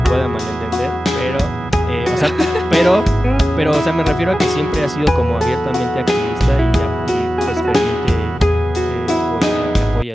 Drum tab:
HH |xxxxx|xxxxx|xxxxx|xxxxx|
SD |---o-|--oo-|-o-o-|---oo|
BD |o---o|o---o|o-o--|o---o|

HH |xxxxx|xxxxx|
SD |---o-|---oo|
BD |o---o|o---o|